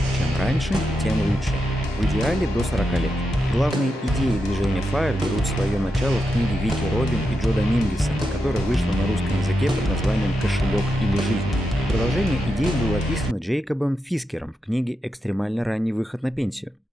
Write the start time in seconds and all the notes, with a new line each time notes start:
Already playing: C1 C2
0.00 C3 G3 D4
0.35 ride
0.54 C1 C2
0.72 D#1 D#2, snare, ride
1.10 ride
1.28 C1 C2
1.47 C1 C2, kick, ride
1.84 C1 C2, ride
2.03 D1 D2, kick
2.21 C1 C2, snare, ride
2.59 C1 C2, ride
2.78 F1 F2, kick
2.96 kick, ride
3.33 C1 C2, kick, ride
3.70 muted fingered electric bass stroke, muted distorted electric guitar stroke, snare, ride
4.08 D1 D2, kick, ride
4.26 C1 C2, snare
4.45 ride
4.64 G1 G2, kick
4.82 ride
5.19 snare, ride
5.38 C1 C2, kick
5.57 C1 C2, snare, ride
5.95 C1 C2, kick, crash
6.32 ride
6.50 C1 C2
6.69 D#1 D#2, snare, ride
7.07 ride
7.25 C1 C2
7.44 C1 C2, kick, ride
7.81 C1 C2, ride
8.00 D1 D2, kick
8.18 C1 C2, snare, ride
8.56 C1 C2, ride
8.74 F1 F2, kick
8.92 F1 F2, kick, ride
9.29 G1 G2, ride
9.67 C1 C2, snare, ride
9.86 D1 D2, kick
10.04 C1 C2, kick, ride
10.41 G1 G2, ride
10.60 C1 C2, kick
10.78 ride
11.15 G1 G2, snare, ride
11.52 F1 F2, kick, snare, ride
11.71 C1 C2, kick
11.90 C1 C2, kick, crash
12.27 ride
12.45 C1 C2
12.64 D#1 D#2, snare, ride
13.01 ride
13.19 C1 C2, snare